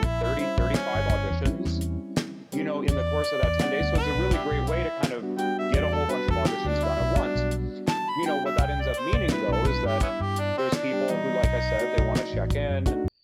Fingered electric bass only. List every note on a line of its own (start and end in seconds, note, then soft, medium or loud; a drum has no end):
0.03 0.33 A#1 loud
0.58 0.72 A#1 medium
0.95 1.25 G1 medium
1.31 1.44 E2 medium
1.46 muted fingered electric bass stroke soft
1.66 1.96 E2 medium
2.88 3.19 E2 loud
3.43 3.57 E2 medium
3.80 4.10 D2 medium
4.15 4.29 B1 medium
4.31 muted fingered electric bass stroke soft
4.51 4.81 B1 medium
5.74 6.04 E2 loud
6.28 6.42 E2 medium
6.64 6.95 D2 medium
7.00 7.14 B1 medium
7.35 7.66 B1 medium
8.59 8.89 C2 medium
9.13 9.27 C2 medium
9.48 9.79 B1 medium
9.84 9.98 G2 medium
10.20 10.51 G2 medium
11.44 11.74 B1 medium
11.98 12.12 B1 loud
12.34 12.64 A1 medium
12.69 12.83 F#2 medium
13.04 13.08 F#2 medium